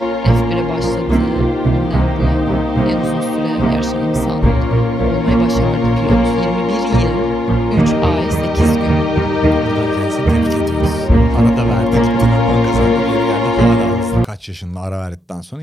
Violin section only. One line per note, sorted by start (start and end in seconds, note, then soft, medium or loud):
0.00 1.06 A#4 soft
0.00 1.06 C#5 soft
1.07 4.38 G4 soft
1.07 4.37 C5 soft
4.41 7.75 A#4 soft
4.41 7.75 C#5 soft
7.76 11.05 A#4 soft
7.76 11.06 D#5 soft
11.08 14.24 A#4 medium
11.08 14.24 C#5 medium